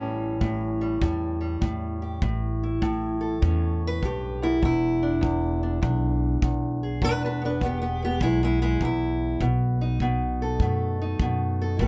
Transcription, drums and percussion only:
0.41 kick medium
1.02 kick medium
1.62 kick medium
2.22 kick medium
2.82 kick medium
3.43 kick medium
4.03 kick medium
4.63 kick medium
5.23 kick medium
5.83 kick medium
6.42 kick medium
7.02 kick medium
7.61 kick medium
8.21 kick medium
8.81 kick medium
9.41 kick medium
10.00 kick medium
10.60 kick medium
11.20 kick medium
11.79 kick medium

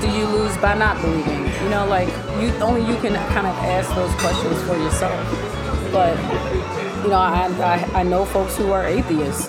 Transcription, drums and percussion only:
0.05 kick loud
0.05 floor tom medium
0.26 floor tom medium
0.35 floor tom medium
0.56 floor tom medium
0.66 kick medium
0.86 kick loud
0.86 floor tom medium
1.06 kick medium
1.06 floor tom medium
1.06 mid tom medium
1.17 floor tom medium
1.17 mid tom medium
1.27 snare medium
1.27 mid tom medium
1.47 kick loud
1.47 floor tom medium
1.47 mid tom medium
1.67 floor tom medium
1.88 floor tom medium
1.98 floor tom medium
2.08 snare medium
2.18 floor tom medium
2.48 kick loud
2.48 floor tom medium
2.69 kick medium
2.69 floor tom medium
2.69 mid tom medium
2.79 floor tom medium
2.79 mid tom medium
2.90 snare medium
2.90 mid tom medium
3.00 floor tom medium
3.10 floor tom medium
3.10 mid tom medium
3.30 kick loud
3.30 floor tom medium
3.50 floor tom medium
3.60 floor tom medium
3.81 floor tom medium
3.91 kick medium
4.11 kick loud
4.11 floor tom medium
4.31 kick medium
4.31 floor tom medium
4.31 mid tom medium
4.42 floor tom medium
4.42 mid tom medium
4.51 snare medium
4.51 mid tom medium
4.72 floor tom medium
4.72 mid tom medium
4.92 kick loud
4.92 floor tom medium
5.12 floor tom medium
5.22 floor tom medium
5.33 snare medium
5.43 floor tom medium
5.73 kick loud
5.73 snare medium
5.93 high tom medium
6.14 mid tom medium
6.24 mid tom medium
6.34 floor tom loud
6.44 floor tom medium
6.54 kick medium
6.54 floor tom medium
6.75 floor tom medium
7.05 floor tom medium
7.16 kick medium
7.36 kick medium
7.36 floor tom medium
7.66 floor tom medium
7.76 snare medium
7.87 floor tom medium
7.87 mid tom medium
7.97 kick medium
8.17 floor tom medium
8.37 floor tom medium
8.59 snare medium
8.68 floor tom medium
8.99 kick medium
8.99 floor tom medium
8.99 mid tom medium
9.19 mid tom medium
9.29 floor tom medium
9.29 mid tom medium
9.40 snare medium

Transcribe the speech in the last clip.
do you lose by not believing? You know, like you only you can kind of ask those questions for yourself. But you know, I, I I know folks who are atheists,